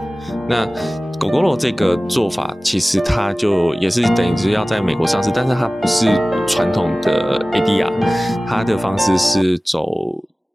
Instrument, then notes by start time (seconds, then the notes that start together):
upright piano
Already playing: D2 A#4 G5
0.28 F3 A#3 D4
0.51 A4 F5
0.77 D#2 G4 D#5
1.28 G3 A#3 F4 D5
1.79 F2 F3 A3 C5
1.84 F4
2.97 F4 D5
3.51 G4 D#5
4.03 A#1 A#2 A#4 F5
4.31 D3
4.56 F3
4.82 A#3
5.04 D4 A#4 G5
5.34 F4
5.59 D4
5.83 F3 A4 F5
6.07 A#1 A#2 A4 D#5
6.32 F3 D#4 C5
6.57 A3 F4 D5
6.84 C4
7.05 A3 A4 D#5
7.31 F3
7.52 A3 A4 F5
7.80 F3
7.97 A#2
8.01 A#1 A#4 G5
8.29 F3
8.53 A#3
8.76 D4
8.97 F4 C5 A5
9.23 D4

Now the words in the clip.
那 Gogoro 这个做法，其实它就也是等于是要在美国上市，但是它不是传统的 ADR，它的方式是走